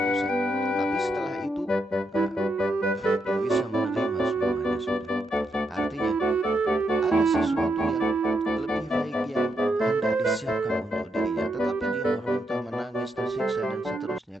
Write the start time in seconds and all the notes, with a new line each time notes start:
Already playing: G2 D4 B4 F#5
0.29 B3 B4 G5
0.51 C4
0.75 D4
0.98 F#4
1.21 E4
1.43 D4
1.68 G2 G3 B4 D5
1.91 G2 G3 B4 D5
2.14 G2 G3 E4 B4 D5
2.37 G2 G3 F#4 B4 D5
2.59 G2 G3 G4 B4 D5
2.81 G2 G3 B4 D5
3.03 G2 G3 A4 B4 D5
3.26 G2 G3 G4 B4 D5
3.49 A2 C4 F#4 D5
3.73 A2 C4 E4 D5
3.85 D4
3.96 A2 C4 F#4 D5
4.18 A2 C4 D5
4.41 G2 B3 D5
4.64 G2 B3 D5
4.87 G2 B3 D5
5.08 G2 B3 D5
5.31 D2 A3 D5 F#5
5.53 D2 A3 D5 F#5
5.76 D2 A3 D4 D5 F#5
5.98 D2 A3 E4 D5 F#5
6.20 D2 A3 F#4 D5 F#5
6.43 D2 A3 A4 D5 F#5
6.66 D2 A3 G4 D5 F#5
6.88 D2 A3 F#4 D5 F#5
7.11 E2 A3 E4 C#5 G5
7.33 E2 A3 D4 C#5 G5
7.46 C#4
7.56 E2 A3 E4 C#5 G5
7.78 E2 A3 C#5 G5
8.01 D2 A3 D5 F#5
8.23 D2 A3 D5 F#5
8.46 D2 A3 D5 F#5
8.68 D2 A3 D5 F#5
8.90 G#2 B3 D5 E5
9.13 G#2 B3 D5 E5
9.35 G#2 B3 F#4 D5 E5
9.57 G#2 B3 G#4 D5 E5
9.80 A2 A3 A4 C5 E5
10.02 A2 A3 C5 E5
10.24 A2 A3 B4 C5 E5
10.46 A2 A3 A4 C5 E5
10.69 F#2 A3 C5 D5
10.91 F#2 A3 C5 D5
11.14 F#2 A3 E4 C5 D5
11.36 F#2 A3 F#4 C5 D5
11.59 G2 B3 G4 B4 D5
11.81 G2 B3 B4 D5
12.04 G2 B3 A4 B4 D5
12.26 G2 B3 G4 B4 D5
12.49 B2 B3 D5
12.72 B2 B3 D5
12.94 B2 B3 F#4 D5
13.16 B2 B3 G4 D5
13.38 C3 G3 A4 C5 E5
13.62 C3 G3 G4 C5 E5
13.85 D3 F#3 D4 C5 D5
14.07 D3 F#3 F#4 C5 D5